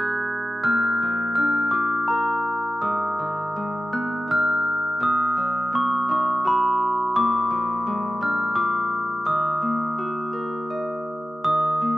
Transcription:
Already playing: B2 G#3 B3 D#4 F#4 G#4 F#6
0.64 A#2 F6
1.02 F3
1.35 D4 F6
1.71 F4 D6
2.08 A#4 A#5
2.82 G#2 D#6
3.19 D#3
3.56 G#3
3.93 B3 F#6
4.28 D#4 F6
5.00 B2 D#6
5.37 F#3
5.72 B3 C#6
6.09 D#4 C#6
6.45 F#4 B5
7.16 A#2 D6
7.50 F3
7.87 G#3
8.21 D4 F6
8.56 F4 D6
9.25 D#3 D#6
9.62 A#3
9.98 F#4
10.33 A#4
10.70 D#5
11.44 D#3 D#6
11.81 A#3

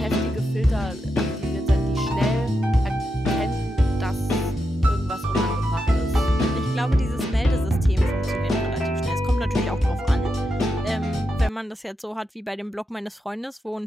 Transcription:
Already playing: A3 C4 E4 F#4 A5
0.00 D2
0.11 D3 F#3 C4 E4, snare, open hi-hat
0.38 C3, open hi-hat
0.64 D2, kick, open hi-hat
0.79 snare
0.90 open hi-hat
1.05 D2
1.16 D3 F#3 C4 E4, snare, open hi-hat
1.42 D2 A3 C4 E4 F#4, open hi-hat
1.68 C2 A#3 D4 E4 G4, kick, open hi-hat
1.95 C6, open hi-hat
2.07 C2 A5
2.11 A#5
2.21 C3 A#3 D4 E4, snare, open hi-hat
2.47 A2, open hi-hat
2.63 G5
2.74 C2, kick, open hi-hat
2.90 G5
3.00 open hi-hat
3.14 C2
3.26 C3 A#3 D4 E4 G5, snare, open hi-hat
3.52 A1, open hi-hat
3.78 G1 B3 D4 F4 A4, kick, open hi-hat
4.04 open hi-hat
4.19 G1
4.30 G3 B3 F4 A4, snare, open hi-hat
4.56 E2, open hi-hat
4.83 G1 E6, kick, open hi-hat
5.09 E6, open hi-hat
5.23 G1 D6
5.35 G3 B3 F4 A4 B5, snare, open hi-hat
5.50 D6
5.61 A1 B5, open hi-hat
5.77 A5
5.87 D2 C4 E4 F#4 A4 E5, kick, open hi-hat
6.14 A4 D5, kick, open hi-hat
6.28 D2, kick
6.40 D3 F#3 C4 E4, snare, open hi-hat
6.66 C3, open hi-hat
6.92 D2, kick, high tom
7.19 snare
7.33 D2, kick
7.45 D3 F#3 C4 E4, kick
7.71 A1, floor tom
7.85 kick
7.97 G1 B3 D4 F4 A4, kick, closed hi-hat
8.01 B4 D5
8.23 closed hi-hat
8.27 B4 D5
8.39 G1
8.50 G3 B3 F4 A4, snare, closed hi-hat
8.54 G4 E5
8.76 E2, closed hi-hat
8.80 G4 E5
9.03 G1, closed hi-hat
9.08 B4
9.29 kick, closed hi-hat
9.43 G1
9.55 G3 B3 F4 A4, snare, closed hi-hat
9.81 G2 G5, kick, closed hi-hat
9.99 F5
10.07 G1 B3 D4 F4 A4 G5, kick, closed hi-hat
10.25 D5
10.34 G5, closed hi-hat
10.48 G1 F5
10.60 G3 B3 F4 A4 G5, snare, closed hi-hat
10.77 D5
10.87 E2 G5, closed hi-hat
11.02 F5, snare
11.13 G1 G5, closed hi-hat
11.29 D5
11.39 G5, kick, closed hi-hat

